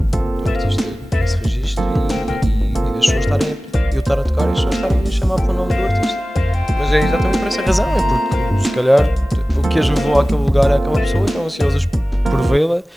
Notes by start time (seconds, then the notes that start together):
0.00 G#1
0.13 G1 A3 C4 F4 A4, kick, closed hi-hat, muted conga
0.20 A#3
0.46 G2 A#4 C5 F5, kick, closed hi-hat
0.64 G2
0.78 snare, closed hi-hat, high conga
1.12 F2 A#4 C5 F5, kick, closed hi-hat
1.30 closed hi-hat
1.44 G1, kick, closed hi-hat, muted conga
1.63 G1, snare
1.76 A#3 C4 F4 A4, closed hi-hat, muted conga, low conga
1.95 kick
2.09 A#4 C5 G5, snare, closed hi-hat, high conga
2.28 A#4 C5 G5, snare, closed hi-hat
2.42 G1, kick, closed hi-hat, high conga
2.61 G#1
2.75 G1 A#3 C4 F4 A4, closed hi-hat, muted conga
3.08 G2 A#4 C5 F5, kick, closed hi-hat
3.27 G2
3.41 snare, closed hi-hat, high conga
3.73 C2 A#4 C5 D5 F5, kick, closed hi-hat
3.92 closed hi-hat
4.05 D2 C5, kick, closed hi-hat, muted conga
4.25 D2, snare
4.39 A#3 C4 F4 A4 A#4, closed hi-hat, muted conga, low conga
4.57 A#4, kick
4.71 A4 A#4 C5 F5, snare, closed hi-hat, high conga
4.89 C2 G4, kick, snare, closed hi-hat
5.05 A1, open hi-hat, high conga
5.23 G#1, kick
5.36 G1 A3 A#3 C4 F4 A4 C5 G5, kick, closed hi-hat, muted conga
5.70 G2 A#4 C5 F5, kick, closed hi-hat
5.89 G2
6.03 snare, closed hi-hat, high conga
6.35 F2 A#4 C5 F5, kick, closed hi-hat
6.54 G5, closed hi-hat
6.68 G1, kick, closed hi-hat, muted conga
6.88 G1, snare
7.01 A#3 C4 F4 A4, closed hi-hat, muted conga, low conga
7.20 kick
7.33 A#4 C5 G5, snare, closed hi-hat, high conga
7.52 A#4 C5 G5, snare, closed hi-hat
7.67 G1 A#5, kick, closed hi-hat, high conga
7.86 G#1
7.99 G1 A3 A#3 C4 F4, closed hi-hat, muted conga
8.32 G2 A#4 C5 F5, kick, closed hi-hat
8.51 G2
8.65 snare, closed hi-hat, high conga
8.97 C2 A#4 C5 F5, kick, closed hi-hat
9.16 closed hi-hat
9.30 D2, kick, closed hi-hat, muted conga
9.49 D2, snare
9.64 A#3 C4 F4 A4, closed hi-hat, muted conga, low conga
9.82 kick
9.96 A#4 C5 F5, snare, closed hi-hat, high conga
10.15 C2, snare, closed hi-hat
10.29 A1, closed hi-hat, high conga
10.47 G#1, kick
10.62 G1 A#3 C4 F4 A4, kick, closed hi-hat
10.94 G2 A#4 C5 F5, kick, closed hi-hat
11.14 G2
11.27 snare, closed hi-hat, high conga
11.60 F2 A#4 C5 F5, kick, closed hi-hat
11.79 closed hi-hat
11.93 G1 F3 D4 A#4, kick, closed hi-hat, muted conga
12.12 G1, snare
12.25 A#3 C4 F4 A#4, closed hi-hat, muted conga, low conga
12.44 kick